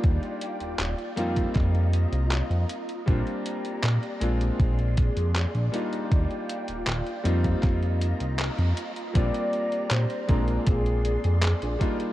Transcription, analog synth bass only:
\new Staff \with { instrumentName = "Analog synth bass" } { \clef bass \time 4/4 \key bes \major \tempo 4 = 79 ees,16 r8 ees,,16 ees,,16 r16 f,8 f,8. c,8 f,16 r8 | bes,,16 r8. bes,16 r16 bes,,8 bes,,8. f,8 bes,,16 r8 | ees,16 r8 ees,,16 ees,,16 r16 f,8 f,8. c,8 f,16 r8 | bes,,16 r8. bes,16 r16 bes,,8 bes,,8. f,8 bes,,16 r8 | }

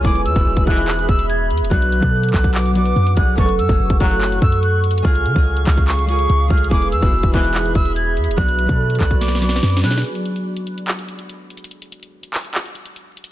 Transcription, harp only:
\new Staff \with { instrumentName = "Harp" } { \time 4/4 \key b \dorian \tempo 4 = 144 <gis b e' gis'>8 r16 <gis b e' fis'>8 r16 <gis b e' gis'>4. r4 | <fis b d' fis'>8 r16 <fis b d' a'>8 r16 <fis b d' fis'>8. r16 <fis b d' fis'>8. r16 <fis b d' gis'>8 | <a cis' fis' a'>8 r16 <a cis' fis' gis'>8 r16 <a cis' fis' a'>4. r4 | <gis cis' eis' gis'>8 r16 <gis cis' eis' gis'>8 r16 <gis cis' eis' gis'>8. r16 <gis cis' eis' gis'>8. r16 <gis cis' eis' gis'>8 |
<gis b e' gis'>8 r16 <gis b e' fis'>8 r16 <gis b e' gis'>4. r4 | <fis b d' fis'>8 r16 <fis b d' a'>8 r16 <fis b d' fis'>8. r16 <fis b d' fis'>8. r16 <fis b d' gis'>8 | r1 | r1 | }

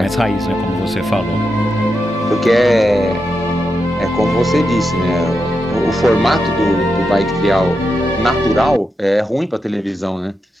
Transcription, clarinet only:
\new Staff \with { instrumentName = "Clarinet" } { \time 3/4 \key f \major \tempo 4 = 63 a'4 c''4 d''8. bes'16 | a'4 c''4. a'8 | bes'2~ bes'8. r16 | }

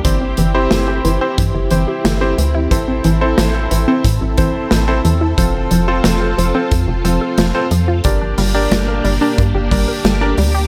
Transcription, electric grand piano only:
\new Staff \with { instrumentName = "Electric grand piano" } { \time 4/4 \key g \dorian \tempo 4 = 90 <c' e' g' c''>8. <c' e' g' c''>4 <c' e' g' c''>16 r8 <c' e' g' c''>8. <c' e' g' c''>16 r8 | <c' e' a' c''>8. <c' e' a' c''>4 <c' e' a' c''>16 r8 <c' e' a' c''>8. <c' e' a' c''>16 r8 | <c' f' a' c''>8. <c' f' a' c''>4 <c' f' a' c''>16 r8 <c' f' a' c''>8. <c' f' a' c''>16 r8 | <d' g' bes' d''>8. <d' g' bes' d''>4 <d' g' bes' d''>16 r8 <d' g' bes' d''>8. <d' g' bes' d''>16 r8 | }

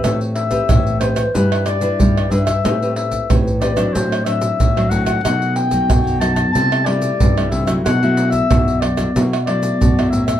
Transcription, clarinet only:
\new Staff \with { instrumentName = "Clarinet" } { \time 4/4 \key a \dorian \tempo 4 = 92 e''8 e''4 c''8 b'8 d''4 e''16 e''16~ | e''8 e''8 r8 d''8 c''8 e''4 fis''16 fis''16 | fis''8 g''4 a''16 a''16 a''8 d''4 e''16 e''16 | fis''8. e''8. d''8 r8 d''4 e''16 e''16 | }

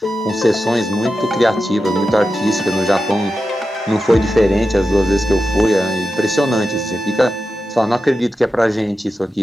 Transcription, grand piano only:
\new Staff \with { instrumentName = "Grand piano" } { \time 4/4 \key a \dorian \tempo 4 = 117 a8 e'8 a8 a'8 fis8 fis'8 fis8 d'8 | fis8 d'8 fis8 fis'8 g8 c''8 g8 e'8 | a8 r2. r8 | r1 | }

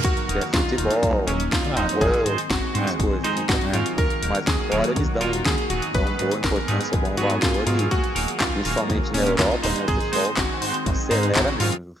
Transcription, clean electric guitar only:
\new Staff \with { instrumentName = "Clean electric guitar" } { \time 4/4 \key ees \minor \tempo 4 = 122 <ges bes ees' bes'>8 <ges bes ees' bes'>8 r8 <ges bes ees' bes'>8 r8 <ges bes ees' bes'>8 r8 <aes, aes c' ees' c''>8~ | <aes, aes c' ees' c''>8 <aes, aes c' ees' c''>8 r8 <aes, aes c' ees' c''>8 r8 <aes, aes c' ees' c''>8 r8 <ges bes ees' bes'>8~ | <ges bes ees' bes'>8 <ges bes ees' bes'>8 r8 <ges bes ees' bes'>8 r8 <ges bes ees' bes'>8 r8 <aes, ges ces' ees' aes'>8~ | <aes, ges ces' ees' aes'>8 <aes, ges ces' ees' aes'>8 r8 <aes, ges ces' ees' aes'>8 r8 <aes, ges ces' ees' aes'>8 r8 <ges bes ees' bes'>8~ |
<ges bes ees' bes'>8 <ges bes ees' bes'>8 r8 <ges bes ees' bes'>8 r8 <ges bes ees' bes'>8 r8 <aes, aes c' ees' c''>8~ | <aes, aes c' ees' c''>8 <aes, aes c' ees' c''>8 r8 <aes, aes c' ees' c''>8 r8 <aes, aes c' ees' c''>8 r8 <ges bes ees' bes'>8 | }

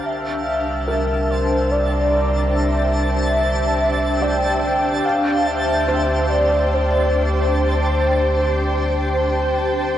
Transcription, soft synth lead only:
\new Staff \with { instrumentName = "Soft synth lead" } { \time 3/4 \key c \major \tempo 4 = 72 e''4. c''8 d''4 | e''2 g''4 | f''8 e''4 d''8 c''4 | c''2 r4 | }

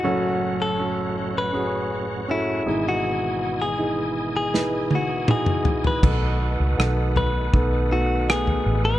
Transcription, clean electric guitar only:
\new Staff \with { instrumentName = "Clean electric guitar" } { \time 4/4 \key b \mixolydian \tempo 4 = 80 fis'8. a'4 b'4~ b'16 e'8. fis'16~ | fis'8. gis'4 gis'8. fis'8 gis'8. b'16~ | b'4. b'4 fis'8 gis'8. b'16 | }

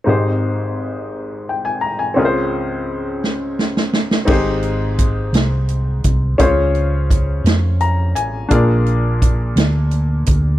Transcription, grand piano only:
<<
  \new Staff \with { instrumentName = "Grand piano" } { \time 6/8 \key aes \major \tempo 4. = 57 << { r2 g''16 aes''16 bes''16 aes''16~ | aes''16 r2 r8. | r2. | r2 bes''8 aes''8 |
r2. | } \\ { <c' ees' g' aes' c''>2. | <c' des' f' aes' bes' c''>2. | <c' ees' g' aes' c''>2. | <des' f' aes' c'' des''>2. |
<d' f' aes' bes' d''>2. | } >> }
  \new Staff \with { instrumentName = "Grand piano" } { \clef bass \time 6/8 \key aes \major <aes,, aes,>2. | <des, des>2. | aes,4. r4. | des4. r4. |
bes,4. r4. | }
>>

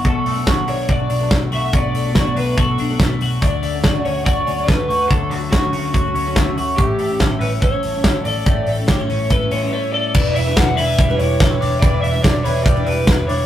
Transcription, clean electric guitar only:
\new Staff \with { instrumentName = "Clean electric guitar" } { \time 4/4 \key e \dorian \tempo 4 = 143 b,8 a8 fis'8 d'8 fis'8 d'8 a8 fis'8 | b,8 a8 fis'8 d'8 fis'8 d'8 a8 fis'8 | d8 a8 fis'8 cis'8 fis'8 cis'8 a8 fis'8 | d8 a8 fis'8 cis'8 fis'8 cis'8 a8 fis'8 |
a,8 a8 a'8 cis'8 a'4 a8 a'8 | a,8 a8 g'16 a'16 cis'8 a'8 cis'8 a8 a'8 | e8 e'8 d'8 b'8 g8 e'8 a'16 b'16 d'8 | e8 e'8 d'8 b'8 g8 e'8 b'8 d'8 | }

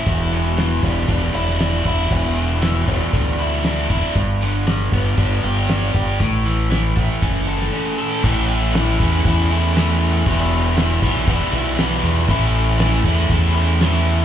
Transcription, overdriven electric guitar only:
\new Staff \with { instrumentName = "Overdriven electric guitar" } { \time 4/4 \key a \mixolydian \tempo 4 = 118 e,8 b,8 e8 g8 d'8 e'8 d'8 e'8 | e,8 b,8 e8 g8 d'8 e'8 d'8 e'8 | g,8 d8 g8 b8 d'8 g'8 d'8 g'8 | a,8 e8 e8 a8 cis'8 a'8 cis'8 a'8 |
<a, e a cis' e'>4 <e a cis' e'>8 <a cis' e'>8 <e a cis' e'>8 <a cis' e'>8 <a, e a cis' e'>4 | <e, b, e g b e'>4 <e g b e'>8 <e g b e'>8 <e g b e'>8 <e g b e'>8 <e, b, e g b e'>4 | <a, e a cis' e'>4 <e a cis' e'>8 <a cis' e'>8 <e a cis' e'>8 <a cis' e'>8 <a, e a cis' e'>4 | }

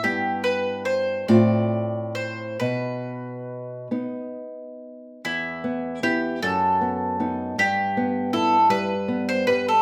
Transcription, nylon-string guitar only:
\new Staff \with { instrumentName = "Nylon-string guitar" } { \time 6/8 \key e \minor \tempo 4. = 50 <g, b e'>4. <a, c' f'>4. | b,4. <b dis'>4. | e,8 b8 <b e'>8 fis,8 b8 <b dis'>8 | g,8 b8 e'8 g8 b8 g8 | }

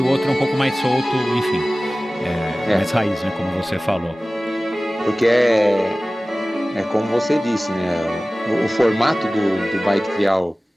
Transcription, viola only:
\new Staff \with { instrumentName = "Viola" } { \time 4/4 \key a \major \tempo 4 = 117 a'4 gis'4 fis'2 | a'4 a'4 gis'4. r8 | a8 a8 a8 a8 a8 a8 a8 a8 | gis8 gis8 gis8 gis8 gis8 gis8 gis8 gis8 |
a8 a8 a8 a8 a8 a8 a8 a8 | }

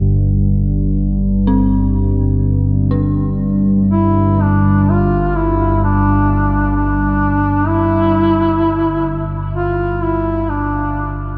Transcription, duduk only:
\new Staff \with { instrumentName = "Duduk" } { \time 4/4 \tempo 4 = 64 r1 | e'8 d'8 f'8 e'8 d'4 d'4 | e'4. r8 f'8 e'8 d'8. r16 | }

